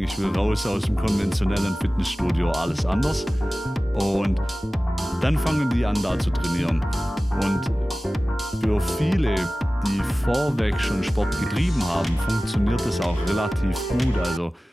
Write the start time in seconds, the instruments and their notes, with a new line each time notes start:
0.10 muted clean electric guitar stroke, open hi-hat
0.23 fingered electric bass G2, grand piano G3 C4 D4 F4 C5, muted clean electric guitar stroke
0.34 grand piano G3 C4 D4 F4 A#4, kick
0.48 clean electric guitar C4 F4 A#4
0.59 muted fingered electric bass stroke, open hi-hat
0.72 fingered electric bass A2
0.83 grand piano G3 C4 E4 F4 A4, muted clean electric guitar stroke, kick
0.97 clean electric guitar E4 F4 A4
1.07 grand piano G3 C4 E4 F4 A4, open hi-hat
1.21 fingered electric bass F2
1.32 muted clean electric guitar stroke, kick
1.45 grand piano G3 C4 E4 F4 A4, clean electric guitar E4 F4 A4
1.56 fingered electric bass F2, clean electric guitar D4 A4 A#4, open hi-hat
1.81 fingered electric bass F2, grand piano A#3 C4 D4 F4 A4, kick
2.05 muted clean electric guitar stroke, open hi-hat
2.19 fingered electric bass C2, grand piano A#3 C4 D4 F4 A#4, muted clean electric guitar stroke
2.30 kick
2.43 clean electric guitar D4 A4 A#4
2.54 muted fingered electric bass stroke, open hi-hat
2.67 fingered electric bass D3
2.78 grand piano G3 A#3 D4 F4 A4, muted clean electric guitar stroke, kick
2.92 fingered electric bass G2, clean electric guitar F4 G4 A#4, kick
3.02 fingered electric bass G1, grand piano G3 A#3 D4 F4 A4, open hi-hat
3.17 muted fingered electric bass stroke
3.27 fingered electric bass G2, muted clean electric guitar stroke, kick, open hi-hat
3.40 fingered electric bass G2, grand piano G3 A#3 D4 F4 A4, clean electric guitar F4 G4 A#4
3.51 muted fingered electric bass stroke, open hi-hat
3.65 fingered electric bass C3
3.76 fingered electric bass C2, grand piano G3 C4 D4 F4 A#4, kick
3.99 muted clean electric guitar stroke, open hi-hat
4.13 fingered electric bass G2, grand piano G3 C4 D4 F4 C5, muted clean electric guitar stroke
4.25 kick
4.38 clean electric guitar C4 F4 A#4
4.49 muted fingered electric bass stroke, open hi-hat
4.63 fingered electric bass A2
4.73 fingered electric bass F2, grand piano G3 C4 E4 F4 A4, muted clean electric guitar stroke, kick
4.87 clean electric guitar E4 F4 A4
4.98 grand piano G3 C4 E4 F4 A4, open hi-hat
5.12 fingered electric bass F2
5.22 muted clean electric guitar stroke, kick
5.36 grand piano G3 C4 E4 F4 A4, clean electric guitar E4 F4 A4
5.46 fingered electric bass F2, clean electric guitar D4 A4 A#4, open hi-hat
5.71 fingered electric bass F2, grand piano A#3 C4 D4 F4 A4, kick
5.95 muted clean electric guitar stroke, open hi-hat
6.09 fingered electric bass C2, grand piano A#3 C4 D4 F4 A#4, muted clean electric guitar stroke
6.19 grand piano A#3 C4 D4 A4, kick
6.33 clean electric guitar D4 A4 A#4
6.44 muted fingered electric bass stroke, open hi-hat
6.58 fingered electric bass D3
6.68 grand piano G3 A#3 D4 F4 A4, muted clean electric guitar stroke, kick
6.82 fingered electric bass G2, clean electric guitar F4 G4 A#4, kick
6.93 fingered electric bass G1, grand piano G3 A#3 D4 F4 A4, open hi-hat
7.07 muted fingered electric bass stroke
7.17 fingered electric bass G2, muted clean electric guitar stroke, kick, open hi-hat
7.31 fingered electric bass G2, grand piano G3 A#3 D4 F4 A4, clean electric guitar F4 G4 A#4
7.42 muted fingered electric bass stroke, open hi-hat
7.55 fingered electric bass C3
7.66 fingered electric bass C2, grand piano G3 C4 D4 F4 A#4, kick
7.90 muted clean electric guitar stroke, open hi-hat
8.03 fingered electric bass G2, grand piano G3 C4 D4 F4 C5, muted clean electric guitar stroke
8.14 grand piano C4 D4, kick
8.28 clean electric guitar C4 F4 A#4
8.39 muted fingered electric bass stroke, open hi-hat
8.53 fingered electric bass A2
8.63 grand piano G3 C4 E4 F4 A4, muted clean electric guitar stroke, kick
8.77 clean electric guitar E4 F4 A4
8.87 grand piano G3 C4 E4 F4 A4, open hi-hat
9.01 fingered electric bass F2
9.12 muted clean electric guitar stroke, kick
9.25 grand piano G3 C4 E4 F4 A4, clean electric guitar E4 F4 A4
9.36 fingered electric bass F2, clean electric guitar D4 A4 A#4, open hi-hat
9.61 fingered electric bass F2, grand piano A#3 C4 D4 F4 A4, kick
9.85 muted clean electric guitar stroke, open hi-hat
9.99 fingered electric bass C2, grand piano A#3 C4 D4 F4 A#4, muted clean electric guitar stroke
10.10 grand piano A#3 C4 D4 A4, kick
10.23 clean electric guitar D4 A4 A#4
10.34 muted fingered electric bass stroke, open hi-hat
10.48 fingered electric bass D3
10.58 grand piano G3 A#3 D4 F4 A4, muted clean electric guitar stroke, kick
10.72 fingered electric bass G2, clean electric guitar F4 G4 A#4, kick
10.82 grand piano G3 A#3 D4 F4 A4, open hi-hat
11.07 muted clean electric guitar stroke, kick, open hi-hat
11.20 grand piano G3 A#3 D4 F4 A4, clean electric guitar F4 G4 A#4
11.32 fingered electric bass D2, open hi-hat
11.46 fingered electric bass G2
11.55 fingered electric bass C2, grand piano G3 C4 D4 F4 A#4, string machine G4 A5, kick, crash
11.80 muted clean electric guitar stroke, open hi-hat
11.94 fingered electric bass G2, grand piano G3 C4 D4 F4 C5, muted clean electric guitar stroke
12.05 grand piano D4 F4, kick, clap
12.18 clean electric guitar C4 F4 A#4
12.30 muted fingered electric bass stroke, open hi-hat
12.43 fingered electric bass A2
12.54 fingered electric bass F2, grand piano G3 C4 E4 F4 A4, muted clean electric guitar stroke, kick
12.67 clean electric guitar E4 F4 A4
12.78 grand piano G3 C4 E4 F4 A4, open hi-hat
12.92 fingered electric bass F2
13.02 muted clean electric guitar stroke, kick, clap
13.16 grand piano G3 C4 E4 F4 A4, clean electric guitar E4 F4 A4
13.26 fingered electric bass F2, clean electric guitar D4 A4 A#4, open hi-hat
13.52 fingered electric bass F2, grand piano A#3 C4 D4 F4 A4, kick
13.75 muted clean electric guitar stroke, open hi-hat
13.89 fingered electric bass C2, grand piano A#3 C4 D4 F4 A#4, muted clean electric guitar stroke
14.00 grand piano A#3 C4 D4 A4, kick, clap
14.13 clean electric guitar D4 A4 A#4
14.25 muted fingered electric bass stroke, open hi-hat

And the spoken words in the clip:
Ich will raus aus dem konventionellen Fitnessstudio, alles anders. Und dann fangen die an, da zu trainieren. Und für viele, die vorweg schon Sport getrieben haben, funktioniert das auch relativ gut. Also